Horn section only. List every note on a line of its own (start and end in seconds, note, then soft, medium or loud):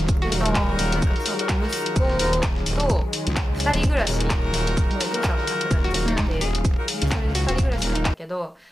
0.32 1.36 D#4 loud
0.32 1.36 F4 loud
0.32 1.36 F#4 loud
0.32 1.36 A#4 loud
1.39 2.17 D#4 loud
1.39 2.17 F4 loud
1.39 2.17 F#4 loud
1.39 2.17 A#4 loud
2.19 2.31 D#4 medium
2.19 2.31 F4 medium
2.19 2.31 F#4 medium
2.19 2.31 A#4 loud
4.07 5.11 D#4 loud
4.07 5.11 F4 loud
4.07 5.11 F#4 loud
4.07 5.11 A#4 loud
5.14 5.92 D#4 loud
5.14 5.92 F4 loud
5.14 5.92 F#4 loud
5.14 5.92 A#4 loud
5.94 6.06 D#4 medium
5.94 6.06 F4 medium
5.94 6.06 F#4 medium
5.94 6.06 A#4 loud
6.78 6.87 D#4 medium
6.78 6.87 F4 medium
6.78 6.87 F#4 medium
6.78 6.87 A#4 loud
7.82 8.14 D#4 loud
7.82 8.14 F4 loud
7.82 8.14 F#4 loud
7.82 8.14 A#4 loud